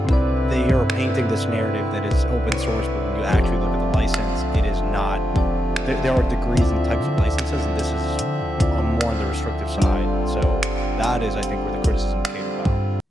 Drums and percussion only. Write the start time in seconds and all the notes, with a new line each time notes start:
0.09 kick
0.69 kick
0.90 finger snap
2.11 kick
2.52 finger snap
3.33 kick
3.94 kick
4.14 finger snap
4.55 kick
5.36 kick
5.76 finger snap
6.17 kick
6.57 kick, closed hi-hat
7.18 kick
7.38 finger snap, closed hi-hat
7.79 closed hi-hat
8.19 closed hi-hat
8.60 kick, closed hi-hat
9.01 finger snap, closed hi-hat
9.82 kick, closed hi-hat
10.43 kick
10.63 finger snap, closed hi-hat
11.04 closed hi-hat
11.43 closed hi-hat
11.84 kick, closed hi-hat
12.25 finger snap, closed hi-hat
12.65 kick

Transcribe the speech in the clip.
they are painting this narrative that is open source, but when you actually look at the license, it is not. There, there are degrees and types of licenses, and this is on more on the restrictive side. So that is, I think, where the criticism came about.